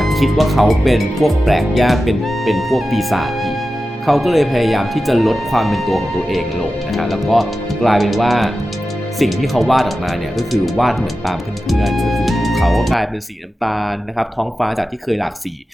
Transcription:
Already playing: G#1 D#3 F3 G#3 D#4 F4 G#4 C5 C6
0.11 high bongo, low conga, cabasa
0.28 high conga, cabasa
0.40 G#1, snare, high bongo, cabasa
0.58 high conga, low conga, cabasa
0.70 kick, cabasa, claves
0.88 high bongo, cabasa
1.00 cabasa, claves
1.17 high bongo, cabasa
1.25 D#4 F4
1.30 G#4, kick, cabasa
1.34 C5
1.46 G#1, high conga, low conga, cabasa
1.59 G#1, high bongo, cabasa
1.77 cabasa, claves
1.89 D#2, kick, snare, high bongo, cabasa
2.06 cabasa
2.15 A#2 C#3 G#3 A#3 C#4 F4 C5
2.21 G#4 C5 A#5
2.78 G#5, closed hi-hat
3.55 closed hi-hat
3.97 G#5, closed hi-hat
4.14 closed hi-hat
4.44 closed hi-hat
4.56 closed hi-hat
4.73 closed hi-hat
5.02 closed hi-hat
5.15 A#5, closed hi-hat
5.33 closed hi-hat
5.62 closed hi-hat
5.74 closed hi-hat
5.92 closed hi-hat
6.35 closed hi-hat
6.52 closed hi-hat
6.81 closed hi-hat
6.90 G#2 D#3 F3 G#3 D#4 F4, closed hi-hat, high bongo
6.96 G#4 C5
7.11 closed hi-hat
7.22 low conga
7.40 closed hi-hat, high bongo
7.53 closed hi-hat
7.69 closed hi-hat, high bongo, high conga, low conga
8.00 closed hi-hat
8.13 closed hi-hat, high bongo
8.31 closed hi-hat
8.42 high bongo, high conga
8.60 low conga
8.73 closed hi-hat
8.89 closed hi-hat, high bongo
9.19 closed hi-hat, high bongo, high conga
9.32 closed hi-hat
9.49 closed hi-hat
9.61 high bongo, low conga
9.79 closed hi-hat
9.91 closed hi-hat, high bongo
10.08 closed hi-hat, high conga, low conga
10.37 closed hi-hat, high bongo
10.51 closed hi-hat
10.68 closed hi-hat, high bongo
10.97 high conga, low conga
11.10 closed hi-hat, high bongo
11.27 closed hi-hat
11.40 high bongo
11.57 closed hi-hat
11.66 A#1 C#3 G#3 A#3 C#4 F4 C5, kick, closed hi-hat, cabasa
11.72 G#4 C5 G#5
11.86 closed hi-hat, cabasa
11.99 cabasa
12.16 cabasa
12.28 A#1 A#5, snare, closed hi-hat, cabasa
12.45 closed hi-hat, cabasa
12.57 kick, cabasa, claves
12.74 cabasa
12.87 A#1 C#6, closed hi-hat, cabasa

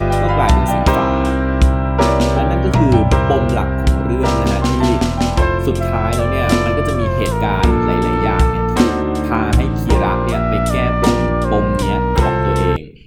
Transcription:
Already playing: G1 G2 F4 G4 B4 D5 D#5 E5
0.10 D5 G5, closed hi-hat
0.29 F5 B5
0.48 B1 E5 A5, kick, closed hi-hat
0.68 D5 G5
0.86 C2 C3 D#4 G4 A#4 C5, kick, closed hi-hat
0.93 E4
1.25 closed hi-hat
1.62 kick, closed hi-hat
1.98 E4 G4 A#4 C#5, snare
2.06 D5
2.20 snare
2.36 D5 G5
2.74 B1 E5 A#5, mid tom
2.92 D5 G5, floor tom
3.11 C2 C3 E4 G4 A#4 C5, kick, closed hi-hat
3.49 closed hi-hat
3.87 kick, closed hi-hat
4.23 E4 G4 A#4 D5, snare
4.46 snare
4.62 G5 C6, snare
4.80 E5 A5, snare
5.01 E1, snare
5.17 D5 G5, snare
5.36 F1 E4 F4 A4 C5, kick, closed hi-hat
5.42 C5
5.75 closed hi-hat
5.80 E5
6.13 closed hi-hat
6.19 D5
6.49 E4 F4 A4 D5, snare, closed hi-hat
6.89 closed hi-hat
6.95 C5
7.26 A1, closed hi-hat
7.32 A#4
7.62 A#1 A#2 A#3 D4 F4 A4, kick, closed hi-hat
7.70 A4
8.02 closed hi-hat
8.39 kick, closed hi-hat
8.75 D2 D3 D4 D#4 F#4 C5, closed hi-hat
8.80 snare
9.15 closed hi-hat
9.53 A1, kick, closed hi-hat
9.89 A#1 A#2 D4 F4 G4 A#4, kick, closed hi-hat
9.94 C5
10.29 E5, closed hi-hat
10.66 D5, closed hi-hat
11.02 D4 F4 G4 A#4, closed hi-hat
11.07 snare
11.42 C5, closed hi-hat
11.79 B1 A#4, closed hi-hat
12.15 C2 C3 C4 F4 A4 B4, kick, closed hi-hat
12.21 A4 C5
12.56 closed hi-hat

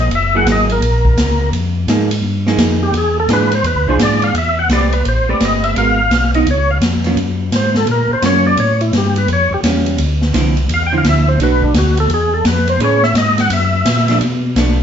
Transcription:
0.00 D#5
0.10 F#1, ride
0.15 E5
0.34 F#3 A#3 E4 G#4 F#5
0.45 G#1, snare, hi-hat pedal, ride
0.52 D#5
0.69 A#4, ride
0.81 A#1, ride
1.05 kick
1.17 C#2, snare, hi-hat pedal, ride
1.52 F2, ride
1.87 G#2 F3 A#3 D#4 G#4, snare, hi-hat pedal, ride
2.11 ride
2.22 G2
2.47 F3 A#3 D#4 G#4, snare
2.57 F2, snare, hi-hat pedal, ride
2.83 G4
2.93 E2, ride
2.97 G#4
3.20 A4
3.28 G#2 E3 D4 F4 G#4, snare, hi-hat pedal, ride
3.33 B4
3.52 C5, ride
3.63 E2 B4, ride
3.75 D2
3.87 B1 E3 D4 F4 G#4 C5
3.98 G#2, snare, hi-hat pedal, ride
4.03 D5
4.22 F5, ride
4.34 E2, ride
4.38 E5
4.59 F#5
4.69 C2 A3 C4 G4 B4 D5, snare, hi-hat pedal, ride
4.92 B4, ride
5.05 A1 C5, ride
5.28 A1 A3 C4 G4 B4 D5
5.40 G1, snare, hi-hat pedal, ride
5.45 D#5
5.64 E5, ride
5.75 G#1 G#3 B3 F#4 A#4 F5, ride
6.10 B1, snare, hi-hat pedal, ride
6.34 B3 D#4 F4 D#5, ride
6.45 C#2, ride
6.51 C#5
6.71 F5
6.81 F2, snare, hi-hat pedal, ride
7.04 F#3 A#3 C#4 F4, snare, ride
7.16 F#2, ride
7.51 G#2, snare, hi-hat pedal, ride
7.56 C5
7.75 A4, snare
7.86 A#2, ride
7.92 A#4
8.09 A#2 C5
8.22 F#2 F#3 A#3 C#4 F4 C#5, snare, hi-hat pedal, ride
8.47 D5
8.57 A2 C#5, ride
8.81 E4, ride
8.93 G2, snare, hi-hat pedal, ride
8.98 G4
9.16 B4, ride
9.27 F2, ride
9.33 C#5
9.51 F2 G4
9.63 E2 G3 C#4 F4, snare, hi-hat pedal, ride
9.86 ride
9.98 D2, ride
10.22 snare
10.34 C2 D3 F3 C4 E4, snare, hi-hat pedal, ride
10.57 ride
10.68 E2, ride
10.74 F5
10.87 G5
10.92 D3 F3 C4 E4
10.98 F5
11.04 D2, snare, hi-hat pedal, ride
11.09 E5
11.28 C5
11.38 B1 A3 D4 F#4, ride
11.43 B4
11.62 D4, kick
11.73 D2, snare, hi-hat pedal, ride
11.78 F#4
11.97 A4, ride
12.09 E2, ride
12.14 G#4
12.34 A4
12.44 F2 B4, snare, hi-hat pedal, ride
12.67 C5, ride
12.79 A2 A3 C#4 G#4 B4, ride
12.84 C#5
13.03 E5, snare
13.14 G#2 D#5, snare, hi-hat pedal, ride
13.38 F#5, snare, ride
13.50 F#2 E5, ride
13.85 A#2, snare, hi-hat pedal, ride
13.97 snare
14.08 F3 A3 D4, snare, ride
14.20 B2, ride
14.55 B1 F3 A3 D4, snare, hi-hat pedal, ride

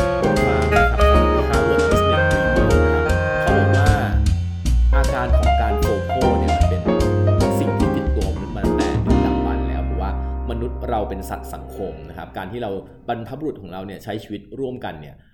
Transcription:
Already playing: F3 C#5
0.00 C2
0.21 A#2 D#3 G#3 G4 C5 C#5 G5, muted upright bass stroke, ride
0.35 D#2 C3 G#4, hi-hat pedal, ride
0.62 ride
0.72 G#3
0.76 A#1 F5, ride
0.97 G#3 D#5, ride
1.01 kick
1.14 C#2 F3 A#3 D#4 G#4 C#5, hi-hat pedal
1.36 C3 G#4
1.50 D#2 C#3 A#4, hi-hat pedal, ride
1.78 snare
1.88 G#3, ride
1.92 F2 D#5
2.12 D#3
2.17 C5
2.31 C#2, hi-hat pedal, ride
2.45 A#1
2.56 G#1 F3 A#3 D#4 G#4 C#5, ride
2.67 C#3 A#4, hi-hat pedal, ride
2.71 D#2
3.06 F2 D#3 C5, ride
3.34 muted upright bass stroke
3.47 G2 G#3 C#4 G4 C5 F5, ride
3.73 snare
3.86 G#2, snare, hi-hat pedal, ride
4.12 kick
4.26 F2, ride
4.65 A#1, hi-hat pedal, ride
4.93 C5
5.04 C2, hi-hat pedal, ride
5.09 C#5
5.29 D#5, kick
5.43 C#2 F5, ride
5.70 G#4
5.82 F2 C5, hi-hat pedal, ride
6.09 F5
6.21 D#2 G3 C4 F4 A#4 G5, ride
6.47 F5, snare
6.60 F2 D#5, ride
6.85 F3 A#3 D#4 G#4 C#5, muted upright bass stroke
6.99 G2 C5, hi-hat pedal, ride
7.27 D#5
7.38 G#2 G3 C4 F4 A#4, hi-hat pedal, ride
7.43 C#5
7.67 A#4
7.79 F2 D#3 G#3 C#4 G4 C5, ride
8.07 muted upright bass stroke, kick
8.21 D#2, hi-hat pedal, ride
8.35 C#2
8.50 A#1
8.63 C#2 F3 A#3 D#4 G#4, hi-hat pedal
8.79 snare
8.95 floor tom
9.07 C2 C3 G3 A#3 D4 D#4 F4, kick, crash
9.40 cymbal swell

